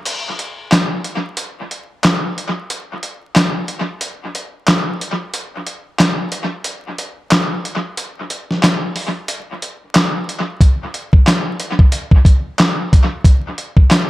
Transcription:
0.05 closed hi-hat medium
0.05 crash medium
0.39 closed hi-hat medium
0.72 snare loud
0.72 clap medium
0.72 closed hi-hat medium
1.04 closed hi-hat medium
1.37 closed hi-hat loud
1.71 closed hi-hat medium
2.03 snare loud
2.03 clap loud
2.03 closed hi-hat medium
2.38 closed hi-hat medium
2.70 closed hi-hat medium
3.03 closed hi-hat medium
3.36 snare loud
3.36 clap loud
3.36 closed hi-hat loud
3.68 closed hi-hat medium
4.01 closed hi-hat loud
4.35 closed hi-hat medium
4.67 snare loud
4.67 clap medium
4.67 closed hi-hat medium
5.01 closed hi-hat medium
5.34 closed hi-hat medium
5.67 closed hi-hat medium
5.99 snare loud
5.99 clap loud
5.99 closed hi-hat medium
6.32 closed hi-hat medium
6.64 closed hi-hat loud
6.98 closed hi-hat medium
7.31 snare loud
7.31 clap loud
7.31 closed hi-hat medium
7.65 closed hi-hat medium
7.97 closed hi-hat medium
8.30 closed hi-hat medium
8.51 snare soft
8.63 snare loud
8.63 clap medium
8.63 closed hi-hat medium
8.96 open hi-hat soft
9.28 closed hi-hat loud
9.62 closed hi-hat medium
9.94 snare loud
9.94 clap loud
9.94 closed hi-hat medium
10.29 closed hi-hat medium
10.61 kick loud
10.61 closed hi-hat medium
10.94 closed hi-hat medium
11.13 kick medium
11.27 snare loud
11.27 clap loud
11.27 closed hi-hat medium
11.60 closed hi-hat medium
11.79 kick medium
11.92 closed hi-hat loud
12.11 kick medium
12.25 kick medium
12.25 closed hi-hat medium
12.58 snare loud
12.58 clap loud
12.58 closed hi-hat medium
12.93 kick medium
12.93 closed hi-hat medium
13.24 kick loud
13.24 closed hi-hat medium
13.58 closed hi-hat medium
13.77 kick loud
13.91 snare loud
13.91 clap loud
13.91 closed hi-hat medium

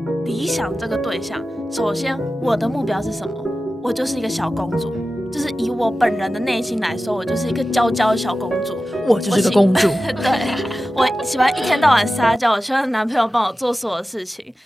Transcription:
0.00 2.17 C#3 soft
0.00 0.21 E3 soft
0.00 0.91 C#5 medium
0.06 0.42 C#4 soft
0.06 0.50 A#4 soft
0.29 0.63 G#4 soft
0.48 0.84 E4 soft
0.48 0.92 B4 soft
0.71 1.06 G#4 soft
0.91 1.27 C#4 soft
0.91 1.78 C#5 medium
1.14 1.49 G#4 soft
1.35 1.70 E4 soft
1.57 1.91 C#4 soft
1.77 2.12 E3 soft
1.77 2.20 A#4 medium
1.99 2.33 C#4 soft
2.19 4.68 C#3 soft
2.19 3.45 B4 medium
2.42 2.75 E3 soft
2.62 2.95 C#4 soft
2.83 3.16 G#4 soft
3.04 3.38 E4 soft
3.25 3.44 G#4 soft
3.45 3.79 C#4 soft
3.45 3.65 G#4 soft
3.66 4.00 G#4 soft
3.87 4.21 E4 soft
4.08 4.42 C#4 soft
4.29 4.64 E3 soft
4.51 4.72 C#4 soft
4.72 7.26 D#2 soft
4.72 6.05 A#4 medium
4.95 5.30 A#2 soft
5.16 5.52 F#3 soft
5.39 5.74 C#4 soft
5.61 5.96 F#4 soft
5.84 6.18 C#4 soft
6.04 6.39 F#4 soft
6.04 7.29 D#5 medium
6.26 6.60 C#4 soft
6.47 6.80 F#4 soft
6.67 7.01 F#3 soft
6.88 7.21 A#2 soft
7.08 7.29 F#3 soft
7.27 9.73 E2 soft
7.27 8.49 C#5 medium
7.50 7.83 B2 soft
7.70 8.04 B3 soft
7.91 8.25 B2 soft
8.12 8.45 G#4 soft
8.33 8.66 B4 soft
8.51 8.86 G#4 soft
8.51 8.93 C#5 medium
8.73 9.06 B4 soft
8.93 9.28 G#4 soft
8.93 9.77 D#5 medium
9.15 9.49 B3 soft
9.36 9.69 B2 soft
9.56 9.77 B3 soft
9.76 12.20 C#2 soft
9.76 11.00 E5 medium
9.97 10.31 G#2 soft
10.18 10.52 B3 soft
10.39 10.72 C#4 soft
10.59 10.92 G#4 soft
10.79 11.12 B4 soft
10.98 11.33 G#4 soft
10.98 11.40 G#5 medium
11.20 11.53 B4 soft
11.40 11.74 G#4 soft
11.40 12.23 F#5 medium
11.61 11.95 B3 soft
11.83 12.16 G#2 soft
12.03 12.36 B3 soft
12.23 12.36 C#2 soft
12.23 12.36 E5 medium

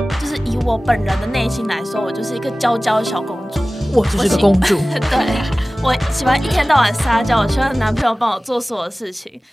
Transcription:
0.00 1.33 A#2 medium
0.00 1.33 D3 medium
0.00 3.52 G3 medium
0.00 0.78 A#3 medium
0.00 1.33 D4 medium
0.00 0.78 G4 medium
0.00 3.52 G4 medium
0.00 0.79 D5 loud
0.11 kick loud
0.11 clap loud
0.11 closed hi-hat medium
0.36 0.46 G1 medium
0.36 closed hi-hat medium
0.49 0.77 G1 medium
0.61 kick loud
0.61 closed hi-hat medium
0.85 0.95 G1 medium
0.85 closed hi-hat soft
0.98 1.26 G1 medium
1.10 1.34 A#3 medium
1.10 1.33 G4 medium
1.10 1.35 D5 medium
1.10 kick loud
1.10 clap loud
1.10 closed hi-hat medium
1.34 1.54 C2 loud
1.34 3.54 C3 medium
1.34 3.54 E3 medium
1.34 1.84 C4 medium
1.34 3.54 E4 medium
1.34 1.84 G4 medium
1.34 1.84 E5 loud
1.34 closed hi-hat medium
1.96 2.75 C4 medium
1.96 2.75 G4 medium
1.96 2.75 E5 medium
3.06 3.46 C4 medium
3.06 3.46 G4 medium
3.06 3.46 E5 medium
3.56 5.26 D3 medium
3.56 5.26 F3 medium
3.56 4.15 A3 medium
3.56 7.45 A3 medium
3.56 4.15 D4 medium
3.56 4.15 F4 medium
3.56 5.26 F4 medium
3.56 7.45 A4 medium
3.56 4.15 D5 loud
3.56 kick loud
3.56 closed hi-hat medium
3.56 crash loud
3.56 shaker medium
3.68 closed hi-hat medium
3.68 shaker medium
3.81 4.00 D2 loud
3.81 open hi-hat medium
3.81 shaker medium
3.93 closed hi-hat medium
3.93 shaker medium
4.05 4.24 D2 loud
4.05 kick loud
4.05 clap loud
4.05 clap medium
4.05 closed hi-hat medium
4.05 shaker medium
4.18 closed hi-hat medium
4.18 shaker medium
4.29 4.49 D2 medium
4.29 4.99 A3 medium
4.29 4.99 D4 medium
4.29 4.99 F4 medium
4.29 4.99 D5 medium
4.29 open hi-hat medium
4.29 shaker medium
4.42 closed hi-hat soft
4.42 shaker medium
4.54 kick loud
4.54 closed hi-hat medium
4.54 shaker medium
4.67 closed hi-hat medium
4.67 shaker medium
4.79 5.17 D3 medium
4.79 open hi-hat medium
4.79 shaker soft
4.91 closed hi-hat soft
4.91 shaker medium
5.03 kick loud
5.03 clap medium
5.03 clap loud
5.03 closed hi-hat medium
5.03 shaker medium
5.16 5.27 A3 medium
5.16 5.28 D4 medium
5.16 5.28 F4 medium
5.16 5.28 D5 loud
5.16 closed hi-hat medium
5.16 shaker medium
5.28 5.38 A1 medium
5.28 7.47 C#3 medium
5.28 7.47 E3 medium
5.28 6.07 A3 medium
5.28 6.07 C#4 medium
5.28 7.47 E4 medium
5.28 6.07 E4 medium
5.28 6.07 C#5 loud
5.28 open hi-hat medium
5.28 shaker medium
5.40 5.69 A1 loud
5.40 closed hi-hat soft
5.40 shaker medium
5.53 kick loud
5.53 closed hi-hat medium
5.53 shaker medium
5.65 closed hi-hat medium
5.65 shaker medium
5.77 5.96 A1 loud
5.77 open hi-hat medium
5.77 shaker medium
5.90 closed hi-hat medium
5.90 shaker medium
6.02 6.21 A1 loud
6.02 kick loud
6.02 clap loud
6.02 clap medium
6.02 closed hi-hat medium
6.02 shaker medium
6.14 closed hi-hat medium
6.14 shaker medium
6.26 6.45 A1 medium
6.26 6.95 A3 medium
6.26 6.96 C#4 medium
6.26 6.96 E4 medium
6.26 6.96 C#5 medium
6.26 open hi-hat medium
6.26 shaker medium
6.39 closed hi-hat soft
6.39 shaker medium
6.51 kick loud
6.51 closed hi-hat medium
6.51 shaker medium
6.63 closed hi-hat medium
6.63 shaker medium
6.76 7.14 A2 medium
6.76 open hi-hat medium
6.76 shaker soft
6.88 closed hi-hat medium
6.88 shaker medium
7.00 kick loud
7.00 clap medium
7.00 clap loud
7.00 closed hi-hat medium
7.00 shaker medium
7.12 7.42 A3 medium
7.12 7.42 C#4 medium
7.12 7.42 E4 medium
7.12 7.42 C#5 medium
7.12 closed hi-hat medium
7.12 shaker medium
7.25 7.34 A1 medium
7.25 open hi-hat medium
7.25 shaker medium
7.37 7.66 A1 loud
7.37 closed hi-hat soft
7.37 shaker medium
7.49 8.03 A#2 medium
7.49 8.03 D3 medium
7.49 8.03 G3 medium
7.49 8.03 A#3 medium
7.49 8.03 D4 medium
7.49 8.03 G4 medium
7.49 8.03 D5 medium
7.49 kick loud
7.49 closed hi-hat medium
7.49 shaker medium
7.62 closed hi-hat medium
7.62 shaker medium
7.74 7.93 G1 loud
7.74 open hi-hat medium
7.74 shaker medium
7.86 closed hi-hat medium
7.86 shaker medium
7.98 8.03 G1 loud
7.98 kick loud
7.98 clap loud
7.98 clap medium
7.98 closed hi-hat medium
7.98 shaker medium

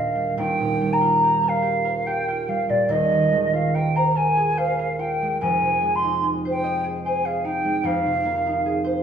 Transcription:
0.00 0.36 D#1 medium
0.00 0.37 D#2 medium
0.00 0.42 A#2 soft
0.00 0.14 G3 medium
0.00 3.58 A#3 soft
0.00 0.41 D4 soft
0.00 0.11 D#4 medium
0.00 1.00 F4 medium
0.00 0.41 G#4 medium
0.00 0.56 A#4 medium
0.00 0.41 C5 medium
0.00 0.42 D5 medium
0.00 1.45 D#5 medium
0.00 0.37 F5 medium
0.00 0.54 F5 medium
0.15 0.80 G3 soft
0.37 2.88 D#1 medium
0.37 2.89 D#2 medium
0.37 0.94 G5 medium
0.60 2.68 A#2 medium
0.81 2.47 G3 medium
0.93 1.50 A#5 medium
1.01 2.27 F4 medium
1.23 1.61 G4 medium
1.43 1.84 A#4 medium
1.48 2.08 F5 medium
1.62 2.06 G4 medium
1.85 3.74 A#4 medium
2.06 2.94 G4 medium
2.06 2.50 G5 medium
2.28 3.52 F4 soft
2.48 2.94 G3 medium
2.48 2.71 F5 medium
2.69 2.94 A#2 soft
2.69 2.92 D5 medium
2.89 5.44 D#1 medium
2.89 5.44 D#2 medium
2.89 3.53 D#5 medium
3.11 5.45 D#3 medium
3.32 5.21 G#3 medium
3.53 4.98 F4 soft
3.53 3.76 F5 medium
3.74 4.14 A#4 medium
3.74 3.97 G5 medium
3.95 4.56 C5 soft
3.95 4.18 A#5 medium
4.15 4.78 A#4 medium
4.15 4.59 G#5 medium
4.37 6.22 G#4 medium
4.57 6.44 C5 medium
4.57 5.01 F5 medium
4.79 5.44 A#4 soft
4.99 8.89 F4 medium
4.99 5.40 G5 medium
5.22 5.81 G#3 soft
5.41 7.82 F1 medium
5.41 7.83 F2 medium
5.41 5.97 G#5 medium
5.62 7.88 C3 soft
5.82 7.63 G#3 soft
5.95 6.25 C6 medium
6.04 7.44 D#4 soft
6.24 6.83 G#4 medium
6.45 7.05 C5 medium
6.50 6.84 G5 medium
6.64 9.02 D#5 medium
6.84 7.24 G#4 medium
7.05 8.83 C5 medium
7.05 7.26 G#5 medium
7.25 8.64 G#4 soft
7.25 7.46 F5 medium
7.44 8.45 D#4 medium
7.44 7.87 G5 medium
7.65 9.02 G#3 medium
7.83 9.02 F1 medium
7.83 9.02 F2 medium
7.83 9.02 F5 medium
8.06 9.02 C3 medium
8.25 9.02 A#3 medium
8.46 9.02 D#4 medium
8.66 9.02 G#4 medium
8.84 9.02 C5 medium

